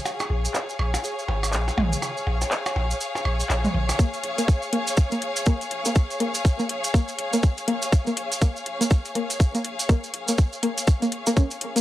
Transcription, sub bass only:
X:1
M:4/4
L:1/8
Q:"Swing 16ths" 1/4=122
K:Bbm
V:1 name="Sub bass" clef=bass
z B,,, z B,,, z A,,, B,,, B,,, | z B,,, z B,,, z B,,, B,,, B,,, | z B,,, z B,,, z A,,, B,,, B,,, | z B,,, z B,,, z A,,, B,,, B,,, |
z B,,, z B,,, z A,,, B,,, B,,, | z B,,, z B,,, z A,,, z B,,, |]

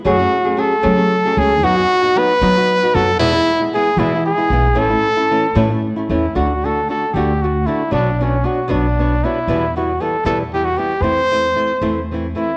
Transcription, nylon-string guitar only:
X:1
M:6/8
L:1/16
Q:3/8=77
K:A
V:1 name="Nylon-string guitar"
[F,,C,F,A,CG] [F,A,CG] z [F,A,CG] [F,A,CG] z [F,,C,F,A,CG] [F,A,CG] z [F,A,CG] [F,A,CG] z | [F,B,^DF] [B,F] z [B,DF] [F,B,DF] z [F,B,DF] [B,DF] z [B,DF] [F,B,DF] z | [E,,B,,E,G,B,E] [E,G,B,E] z [E,G,B,E] [E,G,B,E] z [E,,B,,E,G,B,E] [E,G,B,E] z [E,G,B,E] [E,G,B,E] z | [A,,E,A,CE] [A,CE] z [A,CE] [E,A,CE] z [A,,E,A,CE] [A,CE] z [A,CE] [E,A,CE] z |
[K:D] [D,A,DF] z [D,A,DF] z [D,A,DF] z [D,A,DF] z [D,A,DF] z [D,A,DF] z | [B,,F,B,DFc] z [B,DFc] z [B,DFc] z [B,,F,B,DFc] z [B,DFc] z [B,DFc] z | [E,,B,,E,G,B,E] z [E,G,B,E] z [E,G,B,E] z [E,,B,,E,G,B,E] z [E,G,B,E] z [E,G,B,E] z | [E,A,=CE] z [E,A,CE] z [E,A,CE] z [E,A,CE] z [E,A,CE] z [E,A,CE] z |]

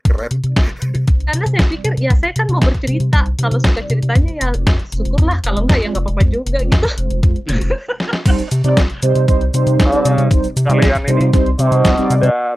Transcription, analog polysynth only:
X:1
M:4/4
L:1/16
Q:1/4=117
K:Cm
V:1 name="Analog polysynth"
[G,CEc] z2 [G,CEd] z2 [G,CEc]2 [G,CEc] z [G,CEc]3 [G,CEd]3 | [G,CEc] z2 [G,CEd] z2 [G,CEc]2 [G,CEc] z [G,CEc]3 [G,CEd]3 | [A,CFc] z2 [A,CFd] z2 [A,CFc]2 [A,CFc] z [A,CFc]3 [A,CFd]3 | [A,CFc] z2 [A,CFd] z2 [A,CFc]2 [A,CFc] z [A,CFc]2 z4 |
[G,CEc] z2 [G,CEd] z2 [G,CEc]2 [G,CEc] z [G,CEc]3 [G,CEd]3 | [G,CEc] z2 [G,CEd] z2 [G,CEc]2 [G,CEc] z [G,CEc]3 [G,CEd]3 |]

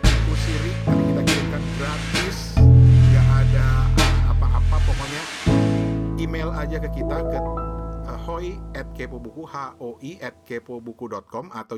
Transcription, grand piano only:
X:1
M:4/4
L:1/8
Q:"Swing" 1/4=40
K:A
V:1 name="Grand piano"
c z6 z | z2 [EGBegbe']6 |]
V:2 name="Grand piano"
z [E,G,B,C]3 [A,C]4 | [A,,E,G,B,C]8 |]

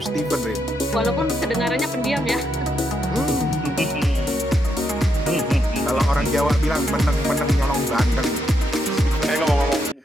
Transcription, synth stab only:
X:1
M:4/4
L:1/8
Q:1/4=121
K:C#dor
V:1 name="Synth stab"
z [CEGB] z [CEGB] z [CEGd] z [CEGA] | z [CEGB] z [CEGB] z [CEGA] z [A,CFc]- | [A,CFc] [A,CFA] z [A,CFA] z [A,CFd] z [A,CFG] | z [A,CFA] z [A,CFA] z [A,CFd] z [A,CFG] |
z [A,D=GA] z [A,DGA] z [A,DGd] z [A,DGA] |]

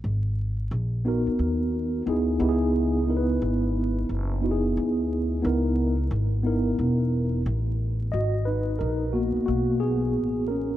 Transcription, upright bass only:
X:1
M:4/4
L:1/16
Q:"Swing 16ths" 1/4=89
K:G#m
V:1 name="Upright bass" clef=bass
G,,,4 A,,,3 z D,,4 =D,,2 C,,2- | C,,4 G,,,4 F,,,4 =D,,4 | C,,4 G,,,4 E,,,4 =A,,,4 | G,,,4 A,,,3 z B,,,4 =A,,,4 |]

